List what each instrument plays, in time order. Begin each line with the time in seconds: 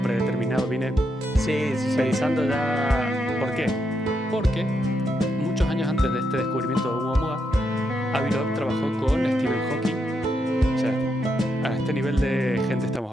Already playing: ambient pad C3 E3 G3 E4, steel-string acoustic guitar C3 C4 E4 B4, cello G3
0.03 shaker
0.19 steel-string acoustic guitar E4, nylon-string guitar A4
0.43 shaker
0.58 steel-string acoustic guitar C4, snare, shaker
0.82 shaker
0.97 nylon-string guitar A4, steel-string acoustic guitar A4, kick
1.21 steel-string acoustic guitar B4, shaker
1.34 steel-string acoustic guitar A2 B4, ambient pad C3 A3, cello A3, nylon-string guitar C5, kick, shaker
1.59 shaker
1.73 cello C4, shaker
1.97 nylon-string guitar E5, shaker
2.12 cello C4, steel-string acoustic guitar E4, nylon-string guitar C5, snare, shaker
2.36 shaker
2.50 cello B3, nylon-string guitar B4, steel-string acoustic guitar B4, shaker
2.76 shaker
2.90 kick, shaker
3.14 shaker
3.29 steel-string acoustic guitar E4, nylon-string guitar A4
3.52 shaker
3.65 cello A3, steel-string acoustic guitar C4, snare, shaker
3.91 shaker
4.06 nylon-string guitar A4, steel-string acoustic guitar B4
4.30 shaker
4.43 steel-string acoustic guitar C3 B4, cello G3, ambient pad G3, nylon-string guitar C5, kick, shaker
4.68 shaker
4.83 steel-string acoustic guitar C4, snare, shaker
5.06 nylon-string guitar E5, shaker
5.20 cello G3, steel-string acoustic guitar E4, nylon-string guitar C5, snare, shaker
5.44 shaker
5.60 nylon-string guitar B4, kick, shaker
5.84 shaker
5.98 steel-string acoustic guitar C4, glockenspiel E6, kick, shaker
6.22 shaker
6.37 steel-string acoustic guitar E4, nylon-string guitar C5, shaker
6.60 shaker
6.75 steel-string acoustic guitar C4, glockenspiel C6, snare, shaker
7.00 shaker
7.13 steel-string acoustic guitar B4, nylon-string guitar E5, kick
7.38 shaker
7.53 steel-string acoustic guitar A2 B4, ambient pad E3 A3, cello A3, nylon-string guitar C5, kick, shaker
7.77 shaker
7.90 cello B3
8.15 nylon-string guitar E5, shaker
8.27 cello A3, steel-string acoustic guitar E4, nylon-string guitar C5, snare, shaker
8.55 shaker
8.68 cello A3, steel-string acoustic guitar B4, nylon-string guitar B4
8.93 shaker
9.07 cello C4, kick, shaker
9.31 shaker
9.45 cello B3, steel-string acoustic guitar E4, nylon-string guitar A4
9.70 shaker
9.85 cello B3, snare, shaker
10.08 shaker
10.23 cello C4, nylon-string guitar A4, steel-string acoustic guitar B4, shaker
10.46 shaker
10.61 steel-string acoustic guitar C3 B4, ambient pad G3, nylon-string guitar C5, kick, shaker
10.86 shaker
11.02 steel-string acoustic guitar C4
11.22 cello A3, nylon-string guitar E5, shaker
11.39 steel-string acoustic guitar E4, nylon-string guitar C5, snare, shaker
11.63 shaker
11.79 cello G3, steel-string acoustic guitar B4, nylon-string guitar B4
12.02 shaker
12.17 steel-string acoustic guitar C4, kick, shaker
12.40 shaker
12.56 steel-string acoustic guitar E4, nylon-string guitar A4
12.80 shaker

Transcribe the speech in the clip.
predeterminado, viene sí, sí, sí. pensando ya. ¿Por qué? Porque muchos años antes de este descubrimiento de Oumuamua, Avi Loeb trabajó con Stephen Hawking. O sea, a este nivel de gente estamos